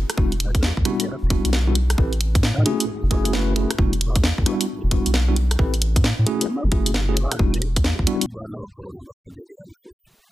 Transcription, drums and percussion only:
0.10 cross-stick medium
0.10 closed hi-hat medium
0.18 kick loud
0.32 closed hi-hat soft
0.40 closed hi-hat loud
0.55 kick loud
0.55 closed hi-hat medium
0.63 snare loud
0.77 kick medium
0.85 cross-stick soft
0.85 closed hi-hat medium
1.00 closed hi-hat medium
1.30 kick loud
1.30 closed hi-hat loud
1.45 closed hi-hat medium
1.53 snare loud
1.75 closed hi-hat medium
1.90 cross-stick medium
1.90 closed hi-hat medium
1.98 kick loud
2.13 closed hi-hat soft
2.21 closed hi-hat medium
2.35 kick loud
2.35 closed hi-hat medium
2.43 snare loud
2.66 closed hi-hat medium
2.80 closed hi-hat medium
3.11 kick loud
3.11 closed hi-hat loud
3.25 closed hi-hat medium
3.33 snare loud
3.56 closed hi-hat medium
3.71 cross-stick medium
3.71 closed hi-hat medium
3.79 kick loud
3.93 closed hi-hat soft
4.01 closed hi-hat loud
4.16 kick loud
4.16 closed hi-hat medium
4.24 snare loud
4.38 kick medium
4.46 cross-stick soft
4.46 closed hi-hat medium
4.61 closed hi-hat medium
4.91 kick loud
4.91 closed hi-hat loud
5.06 closed hi-hat medium
5.14 snare loud
5.36 closed hi-hat medium
5.51 cross-stick medium
5.51 closed hi-hat medium
5.59 kick loud
5.74 closed hi-hat soft
5.82 closed hi-hat loud
5.96 kick loud
5.96 closed hi-hat medium
6.04 snare loud
6.27 closed hi-hat medium
6.41 closed hi-hat medium
6.72 kick loud
6.72 closed hi-hat loud
6.86 closed hi-hat medium
6.94 snare loud
7.17 closed hi-hat medium
7.32 cross-stick medium
7.32 closed hi-hat medium
7.39 kick loud
7.54 closed hi-hat soft
7.62 closed hi-hat loud
7.76 kick loud
7.76 closed hi-hat medium
7.84 snare loud
7.99 kick medium
8.07 closed hi-hat medium
8.21 closed hi-hat medium

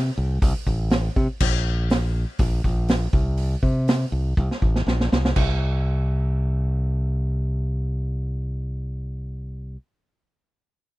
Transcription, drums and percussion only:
0.42 kick loud
0.42 open hi-hat medium
0.67 kick medium
0.90 snare loud
0.90 open hi-hat medium
1.16 kick medium
1.40 kick loud
1.40 crash loud
1.90 snare loud
1.90 open hi-hat medium
2.39 kick loud
2.39 open hi-hat medium
2.64 kick medium
2.88 snare loud
2.88 open hi-hat medium
3.13 kick loud
3.37 open hi-hat medium
3.63 kick medium
3.88 snare loud
3.88 open hi-hat medium
4.37 kick loud
4.51 snare medium
4.62 kick medium
4.76 snare medium
4.88 snare medium
5.01 snare medium
5.13 snare loud
5.25 snare loud
5.36 kick loud
5.36 crash medium

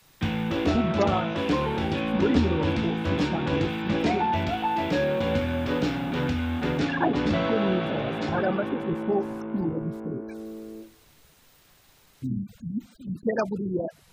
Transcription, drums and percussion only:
0.23 kick loud
0.23 snare soft
0.23 ride medium
0.51 kick medium
0.51 snare soft
0.51 ride medium
0.65 snare medium
0.65 ride medium
0.94 snare soft
0.94 ride medium
1.07 kick loud
1.07 snare soft
1.07 ride medium
1.36 snare soft
1.36 ride medium
1.49 snare medium
1.49 ride medium
1.78 kick medium
1.78 snare soft
1.78 ride medium
1.92 kick loud
1.92 snare soft
1.92 ride medium
2.20 kick medium
2.20 snare soft
2.20 ride medium
2.34 snare medium
2.34 ride medium
2.63 snare soft
2.63 ride medium
2.76 kick loud
2.76 snare soft
2.76 ride medium
3.05 snare soft
3.05 ride medium
3.19 snare loud
3.19 ride medium
3.47 kick medium
3.47 snare soft
3.47 ride medium
3.61 kick loud
3.61 snare soft
3.61 ride medium
3.90 kick medium
3.90 snare soft
3.90 ride medium
4.04 snare loud
4.04 ride medium
4.33 snare soft
4.33 ride medium
4.47 kick loud
4.47 snare soft
4.47 ride medium
4.77 snare soft
4.77 ride medium
4.90 snare loud
4.90 ride medium
5.20 kick medium
5.20 snare soft
5.20 ride medium
5.35 kick loud
5.35 snare soft
5.35 ride medium
5.66 kick medium
5.66 snare soft
5.66 ride medium
5.82 snare medium
5.82 ride medium
6.14 snare soft
6.14 ride medium
6.29 kick loud
6.29 snare soft
6.29 ride medium
6.63 snare soft
6.63 ride medium
6.79 snare medium
6.79 ride medium
7.14 snare medium
7.25 snare medium
7.31 kick medium
7.31 crash medium
8.21 snare medium
8.28 kick medium

